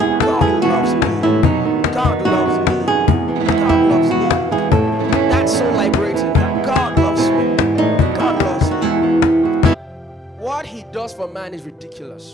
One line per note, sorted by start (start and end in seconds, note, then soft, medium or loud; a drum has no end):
0.00 1.02 E2 medium
0.00 0.82 E3 medium
0.00 0.20 E3 soft
0.00 0.21 G#3 soft
0.00 0.21 B3 soft
0.00 0.20 E4 soft
0.00 0.21 G#4 medium
0.20 0.41 A4 medium
0.20 muted nylon-string guitar stroke soft
0.20 cajon slap medium
0.41 0.62 E3 soft
0.41 0.62 G#3 soft
0.41 0.62 B3 soft
0.41 0.61 E4 soft
0.41 0.62 G#4 medium
0.41 cajon bass medium
0.61 0.82 E2 medium
0.61 0.82 B2 medium
0.61 0.82 E3 medium
0.61 0.82 G#3 medium
0.61 0.82 B3 medium
0.61 0.82 E4 medium
0.61 1.23 F#4 loud
0.82 1.42 E3 medium
0.82 1.03 E3 soft
0.82 1.03 G#3 soft
0.82 1.03 B3 soft
0.82 1.02 E4 soft
0.82 cajon slap soft
1.02 1.24 G#2 medium
1.02 muted nylon-string guitar stroke soft
1.02 cajon slap medium
1.23 1.44 A2 medium
1.23 1.44 E3 soft
1.23 1.44 G#3 soft
1.23 1.44 B3 soft
1.23 1.44 E4 medium
1.23 1.44 E4 soft
1.43 1.64 B2 medium
1.43 1.65 B2 medium
1.43 1.64 F#3 medium
1.43 1.64 B3 medium
1.43 2.04 D#4 medium
1.43 1.65 D#4 medium
1.43 1.64 F#4 medium
1.43 cajon bass medium
1.64 2.46 D#3 medium
1.64 1.84 B3 soft
1.64 1.85 D#4 soft
1.64 1.84 F#4 soft
1.64 cajon slap soft
1.84 2.68 B3 soft
1.84 muted nylon-string guitar stroke soft
1.84 cajon slap medium
2.05 2.25 B3 soft
2.05 2.67 D#4 medium
2.05 2.25 D#4 soft
2.05 2.25 F#4 soft
2.05 cajon bass medium
2.25 3.06 F#2 soft
2.25 2.45 B2 medium
2.25 2.45 F#3 medium
2.25 2.46 B3 medium
2.25 2.46 D#4 medium
2.25 2.87 F#4 medium
2.25 2.45 F#4 medium
2.46 2.87 D#3 soft
2.46 2.67 B3 soft
2.46 2.67 D#4 soft
2.46 2.66 F#4 soft
2.46 cajon slap soft
2.67 3.06 B3 soft
2.67 muted nylon-string guitar stroke medium
2.67 cajon slap medium
2.87 3.06 D#3 soft
2.87 3.08 B3 soft
2.87 3.08 D#4 soft
2.87 3.07 F#4 soft
2.87 3.69 G#4 medium
3.08 4.72 E2 medium
3.08 muted nylon-string guitar stroke medium
3.08 cajon bass medium
3.28 4.10 E3 soft
3.35 3.39 B2 soft
3.35 3.39 E3 soft
3.35 3.39 G#3 soft
3.35 3.39 B3 soft
3.35 3.40 E4 soft
3.40 3.43 B2 soft
3.40 3.44 E3 soft
3.40 3.44 G#3 soft
3.40 3.44 B3 soft
3.40 3.45 E4 soft
3.44 3.48 B2 soft
3.44 3.48 E3 medium
3.44 3.48 G#3 medium
3.44 3.48 B3 medium
3.44 3.49 E4 medium
3.49 3.88 E2 medium
3.49 3.89 B2 medium
3.49 3.89 E3 medium
3.49 3.89 G#3 medium
3.49 3.89 B3 medium
3.49 4.72 B3 soft
3.49 3.90 E4 medium
3.49 cajon slap medium
3.69 4.10 E4 medium
3.69 cajon bass medium
3.69 cajon slap soft
3.89 4.09 E2 medium
3.89 4.10 B2 medium
3.89 4.10 E3 medium
3.89 4.10 G#3 medium
3.89 4.10 B3 medium
3.89 4.09 E4 medium
4.10 4.51 E3 soft
4.10 4.30 E3 soft
4.10 4.30 G#3 soft
4.10 4.31 B3 soft
4.10 4.30 E4 soft
4.10 4.51 F#4 medium
4.31 muted nylon-string guitar stroke soft
4.31 cajon slap medium
4.51 4.92 E3 medium
4.51 4.72 E3 soft
4.51 4.72 G#3 soft
4.51 4.71 B3 soft
4.51 4.71 E4 soft
4.51 4.71 G#4 medium
4.71 5.54 A2 medium
4.71 6.36 A4 medium
4.71 muted nylon-string guitar stroke medium
4.71 cajon bass medium
4.92 5.72 E3 medium
4.99 5.03 E3 soft
4.99 5.03 A3 soft
4.99 5.03 C#4 soft
4.99 5.04 E4 soft
5.04 5.07 E3 soft
5.04 5.07 A3 soft
5.04 5.08 C#4 soft
5.04 5.08 E4 soft
5.08 5.12 E3 soft
5.08 5.12 A3 medium
5.08 5.13 C#4 medium
5.08 5.13 E4 medium
5.13 5.51 A2 medium
5.13 5.51 E3 medium
5.13 5.52 A3 medium
5.13 6.33 C#4 soft
5.13 5.52 C#4 medium
5.13 5.53 E4 medium
5.13 cajon slap medium
5.32 cajon bass medium
5.32 cajon slap soft
5.52 6.34 E2 medium
5.52 5.73 A2 medium
5.52 5.73 E3 medium
5.52 5.73 A3 medium
5.52 5.73 C#4 medium
5.52 5.72 E4 medium
5.73 6.13 E3 medium
5.73 5.93 A3 soft
5.73 5.93 C#4 soft
5.73 5.93 E4 soft
5.73 cajon slap soft
5.94 6.34 A3 soft
5.94 muted nylon-string guitar stroke soft
5.94 cajon slap medium
6.14 6.33 E3 medium
6.14 6.36 A3 soft
6.14 6.35 C#4 soft
6.14 6.35 E4 soft
6.35 7.57 E2 medium
6.35 6.55 E2 medium
6.35 6.55 B2 medium
6.35 6.54 E3 soft
6.35 6.55 E3 medium
6.35 7.98 G#3 soft
6.35 6.56 G#3 medium
6.35 7.78 B3 soft
6.35 6.55 B3 medium
6.35 6.54 E4 medium
6.35 6.74 G#4 soft
6.35 cajon bass medium
6.55 7.37 E3 soft
6.55 6.76 E3 soft
6.55 6.76 G#3 soft
6.55 6.76 B3 soft
6.55 6.75 E4 soft
6.55 cajon slap soft
6.76 6.96 G#4 medium
6.76 muted nylon-string guitar stroke soft
6.76 cajon slap medium
6.97 7.17 E3 soft
6.97 7.17 G#3 soft
6.97 7.17 B3 soft
6.97 7.17 E4 soft
6.97 8.00 E4 medium
6.97 cajon bass medium
7.17 7.37 E2 medium
7.17 7.37 B2 medium
7.17 7.38 B2 medium
7.17 7.38 E3 medium
7.17 7.38 G#3 medium
7.17 7.37 B3 medium
7.17 7.37 E4 medium
7.38 7.97 E3 medium
7.38 7.57 E3 soft
7.38 7.57 G#3 soft
7.38 7.58 B3 soft
7.38 7.58 E4 soft
7.58 7.79 G#2 medium
7.58 muted nylon-string guitar stroke soft
7.58 cajon slap medium
7.78 7.99 A2 medium
7.78 8.00 E3 soft
7.78 7.99 G#3 soft
7.78 7.99 B3 soft
7.78 8.61 D#4 medium
7.78 7.99 E4 soft
7.99 8.20 B2 medium
7.99 8.19 B2 medium
7.99 8.20 F#3 medium
7.99 8.20 B3 medium
7.99 8.20 D#4 medium
7.99 8.19 F#4 medium
7.99 cajon bass medium
8.20 8.61 D#3 soft
8.20 8.40 B3 soft
8.20 8.40 D#4 soft
8.20 8.71 E4 medium
8.20 8.40 F#4 soft
8.20 cajon slap soft
8.40 8.61 C#3 medium
8.40 muted nylon-string guitar stroke soft
8.40 cajon slap medium
8.61 8.82 D#3 medium
8.61 8.82 B3 soft
8.61 8.82 D#4 soft
8.61 8.81 F#4 soft
8.61 cajon bass medium
8.71 8.82 F#4 medium
8.81 9.63 E2 medium
8.81 9.01 E2 medium
8.81 9.02 B2 medium
8.81 9.02 E3 medium
8.81 9.02 G#3 medium
8.81 9.01 B3 medium
8.81 9.43 E4 medium
8.81 9.00 F#4 medium
9.02 9.62 E3 medium
9.02 9.21 E3 soft
9.02 9.22 G#3 soft
9.02 9.22 B3 soft
9.02 9.22 F#4 soft
9.02 cajon slap soft
9.22 9.64 B3 soft
9.22 muted nylon-string guitar stroke medium
9.22 cajon slap medium
9.43 9.64 E3 soft
9.43 9.63 G#3 soft
9.43 9.63 B3 soft
9.43 9.63 F#4 soft
9.43 9.62 F#4 soft
9.63 9.75 E2 medium
9.63 9.75 B2 medium
9.63 9.75 D#3 medium
9.63 9.75 G#3 medium
9.63 9.75 B3 medium
9.63 9.75 E4 loud
9.63 cajon bass loud